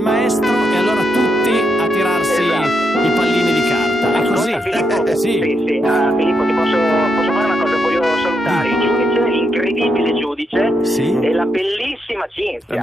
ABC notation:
X:1
M:4/4
L:1/8
Q:"Swing 16ths" 1/4=83
K:F#dor
V:1 name="Muted trumpet"
z B3 c c2 e | ^e6 z2 | z A3 c c B ^A- | ^A2 z6 |]
V:2 name="Tine electric piano"
[A,CEFG]2 z [A,CEFG]3 z2 | [^A,B,DFG]2 z [A,B,DFG] z [_B,=D=F=G=A]2 z | [A,CEFg]2 z [A,CEFg]3 z2 | [^A,B,DF=G^G]2 z [A,B,DFG] z [_B,=D=F=G=A]2 z |]